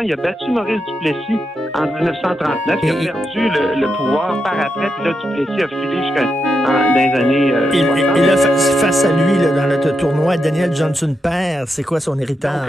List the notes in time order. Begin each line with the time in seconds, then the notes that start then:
0.17 C#3 F4 G#4 F5
0.40 C#3 F4 G#4 G#5
0.63 C#3 F4 G#4 C#5 A#5
0.86 C#3 F4 G#4
1.10 C#3 F4 G#4 G#5
1.33 C#3 F4 G#4
1.56 C3 D#4 A4 D#5
1.78 C3 D#4 A4 F5
2.00 C3 D#4 A4 C5
2.23 C3 D#4 A4 A5
2.46 A#2 C#4 F4 C#5 A#5
2.68 A#2 C#4 F4
2.91 G#2 C4 F4 C5
3.13 G#2 C4 F4 G#5
3.35 F#2 C#4 D#4 D#5 A#5
3.58 F#2 C#4 D#4
3.81 G#2 G#3 F#4 C6
4.05 G#2 G#3 F#4
4.28 C#3 G#3 F4 F5 C#6
4.52 C#3 G#3 F4
4.75 C#3 G#3 G#4
4.99 C#3 G#3 A#4
5.23 C#3 G#3
5.47 C#3 G#3 G#4
5.71 C#3 C#4 F4 G#4
5.96 F#5
6.19 C#4 F4 G#4 G#5
6.43 C4 D#4 G#4
6.67 C4 D#4 G#4 F#5
7.17 C#3 C#4 F4 G#4 C#5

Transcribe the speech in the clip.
Il a battu Maurice Duplessis en 1939. Il a perdu le, pouvoir par après, puis là, Duplessis a filé jusqu'à dans les années euh, et, Et, là, face à lui, là, dans notre tournoi, Daniel Johnson père, c'est quoi son héritage?